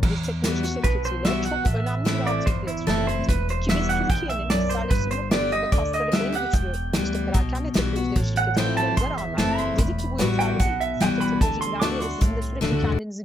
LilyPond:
<<
  \new Staff \with { instrumentName = "Pedal steel guitar" } { \time 4/4 \key e \minor \tempo 4 = 148 r2 b'8 c''8 e''8 fis''8 | e''4. d''8 c''8 e'8 a'8 c''8 | b'8 c''8 e''8 fis''8 g''8 e''8 d''8 c''8 | b'8 c''8 d''8 dis''8 d''8 dis''8 e''8 fis''8 |
g''2. r4 | r8 fis''8 g''8 a''8 c'''8 e''8 a''8 c'''8 | b''4. g''8 fis''8 e''8 g''8 b''8 | a''8 c'''8 d'''8 c'''2~ c'''16 r16 | }
  \new Staff \with { instrumentName = "Steel-string acoustic guitar" } { \time 4/4 \key e \minor << { r4 <e g b fis'>8 <b fis'>8 r4 <e g b fis'>8 <b fis'>8 | r4 <e a c' e'>4 r4 <e a c' e'>8 <c' e'>8 | r4 <e g b fis'>4 r2 | r4 <d g b g'>8 <b g'>8 r4 <d g b g'>8 <b g'>8 |
r4 <e g b>4 r4 <e g b fis'>8 <b fis'>8 | r4 <e a c' e'>4 r4 <e a c' e'>4 | r4 <e g b fis'>4 r4 <e g b fis'>4 | r4 <d a d' fis'>8 <d' fis'>8 r4 <d a d' fis'>4 | } \\ { e,2 b,2 | a,2 e,2 | e,2 e,4 fis,4 | g,2 d2 |
e,2 b,2 | a,2 e,2 | e,2 b,2 | d2 a,2 | } >> }
  \new Staff \with { instrumentName = "Upright bass" } { \clef bass \time 4/4 \key e \minor e,2 b,,2 | a,,2 g,,4 fis,,4 | e,,2 b,,2 | g,,2 d,2 |
e,,4 d,4 c,4 b,,4 | a,,2 g,,4 fis,,4 | e,,4 a,,4 b,,4 c,4 | d,2 c,4 d,4 | }
  \new DrumStaff \with { instrumentName = "Drums" } \drummode { \time 4/4 <cymc bd>8 hh8 <hh sn>8 hh8 <hh bd>8 hh8 <hh sn>8 hh8 | <hh bd>8 hh8 <hh sn>8 hh8 <hh bd>8 hh8 <hh sn>8 hh8 | <hh bd>8 hh8 <hh sn>8 hh8 <hh bd>8 hh8 <hh sn>8 hh8 | <hh bd>8 hh8 <hh sn>8 hh8 <hh bd>8 hh8 <hh sn>8 hh8 |
<hh bd>8 hh8 <hh sn>8 hh8 <hh bd>8 hh8 <hh sn>8 hh8 | <hh bd>8 hh8 <hh sn>8 hh8 <hh bd>8 hh8 <hh sn>8 hh8 | <hh bd>8 hh8 <hh sn>8 hh8 <hh bd>8 hh8 <hh sn>8 hh8 | <hh bd>8 hh8 <hh sn>8 hh8 <hh bd>8 hh8 sn16 tommh16 toml16 tomfh16 | }
>>